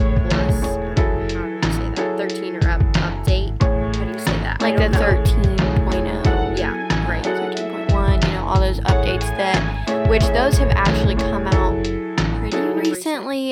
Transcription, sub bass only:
Already playing: A1
0.31 B1
0.64 E1
0.97 F#1
1.63 A1
2.62 F#1
2.95 F#1
3.27 G#1
3.61 A1
4.27 G#1
5.25 A1
5.59 B1
5.92 E1
6.25 F#1
6.91 A1
7.89 F#1
8.23 F#1
8.55 G#1
8.89 A1
9.55 G#1
10.53 A1
10.86 B1
11.20 E1
11.52 F#1
12.18 A1

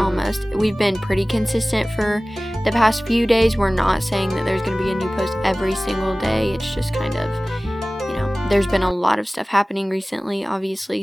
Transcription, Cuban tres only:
Already playing: D4
0.25 G4
0.60 D5
0.95 B4
1.30 C4
1.48 C4
1.83 E4
2.01 A4
2.36 F4
2.54 A4
2.72 D4
3.06 G4
3.42 D5
3.77 B4
4.12 C4
4.30 C4
4.66 G4
5.01 F4
5.19 C5
5.54 D4
5.71 F4
5.89 D4
6.24 B3
6.60 D4
6.94 C5
7.12 C4
7.47 G4
7.82 F4
8.00 C5
8.35 D4
8.52 F4
8.70 D4

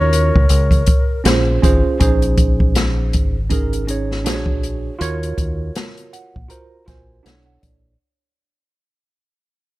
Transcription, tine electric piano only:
Already playing: C#4 F4 F#4 A#4
1.24 C#4 F4 G#4 C5
1.62 C#4 F4 G#4 C5
1.99 C#4 D#4 G#4 C5
3.50 C#4 D#4 G#4 A#4
3.87 C#4 D#4 G#4 C#5
4.25 D4 F#4 G#4 C5
4.34 C#5
4.99 F4 F#4 A#4 C#5
6.13 F#5
6.48 F4 F#4 A#4 C5 A#5
6.86 F4 F#4 A#4 C5 G#5
7.23 D4 E4 A4 C#5 F#5
7.46 F#5
7.62 D5

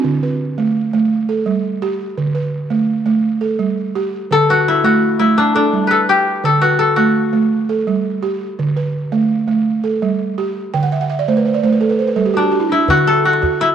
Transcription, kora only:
Already playing: D4
4.32 A4
4.50 F#4
4.68 E4
4.84 F#4
5.19 E4
5.38 D4
5.56 D4
5.87 A4 B4
6.09 G4
6.45 A4
6.61 F#4
6.79 A4
6.96 F#4
12.37 D4
12.72 E4
12.90 F#4
13.07 A4
13.25 F#4
13.61 E4

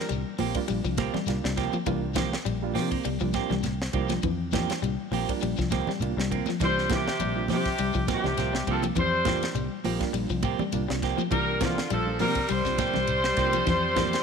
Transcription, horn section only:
6.65 C5
6.95 G4
7.54 G4
8.13 G4
8.71 A4
8.99 C5
11.32 A#4
11.63 F4
11.92 A4
12.20 A#4
12.49 C5

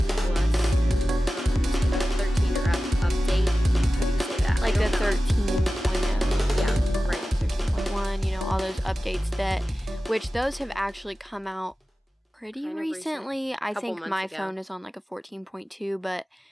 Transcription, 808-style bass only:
0.00 D1
0.36 A1
0.72 A1
0.91 E1
1.45 D1
2.92 D1
3.29 A1
3.65 A1
3.83 E1
4.38 D1
5.85 D1
6.21 F#1
6.76 E1
7.31 D1
8.77 D1
9.14 A1
9.51 A1
9.69 E1
10.24 D1
11.70 D1
12.07 A1
12.43 A1

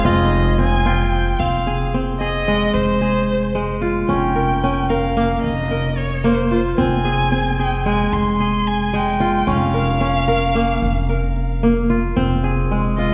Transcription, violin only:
0.05 D#5
0.60 G#5
0.87 G5
1.40 F5
2.19 D#5
2.74 C5
4.09 G5
4.89 F5
5.43 D#5
5.97 C#5
6.25 C5
6.77 G#5
7.59 G5
7.86 G#5
8.13 C6
8.67 G#5
8.96 G5
9.50 F5
12.97 D#5

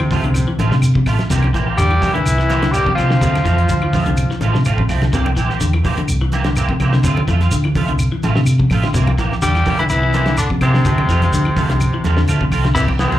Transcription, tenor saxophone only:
Already playing: C4
1.77 G4
2.13 E4
2.72 G4
2.95 F4
9.42 G4
9.79 E4
9.90 E4
10.38 D4
10.62 C4
12.75 E4
13.00 C4

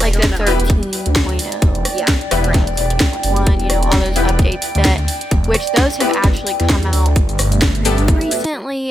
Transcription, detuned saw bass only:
0.00 E1
0.37 E1
0.60 E1
1.06 D2
1.62 E1
2.31 E1
2.67 E1
2.77 E1
3.24 F#1
3.47 E1
3.70 E1
4.06 E1
4.29 E1
4.75 D2
5.31 E1
6.24 G1
6.60 E2
6.93 D2
7.16 G1
7.39 G1
7.75 G1
7.98 G1

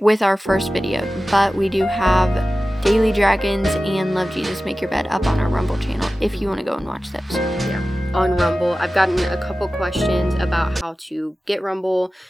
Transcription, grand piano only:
0.45 F3 A#3 D#4
0.51 G4
1.02 C5
1.81 F5
2.05 A#3 C4 F4 D#5
2.85 A#4
3.39 C5
3.63 D#3 G#3 C#4 D#5
3.68 F#4
4.44 A#4
4.83 C5
5.17 A3 C4
5.25 D#4 F#4
7.30 F3 A#3 D#4
7.34 G4 C5
8.14 F5
8.41 D#5
9.21 C5
9.73 C#5
9.95 F3 A#3 D#4 G#4
10.01 D#5
10.74 C5

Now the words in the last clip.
with our first video. But we do have Daily Dragons and Love Jesus Make Your Bed up on our Rumble channel if mm-hmm. you want to go and watch those. Yeah on Rumble. I've gotten a couple questions about how to get Rumble,